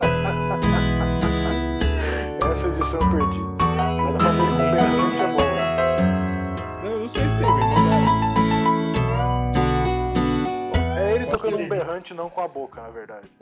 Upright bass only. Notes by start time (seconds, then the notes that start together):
0.02 E1
0.63 B1
1.22 C#2
1.81 D2
2.41 C#2
3.00 D2
3.60 E2
5.38 E2
7.17 A1
8.95 B1
10.74 E2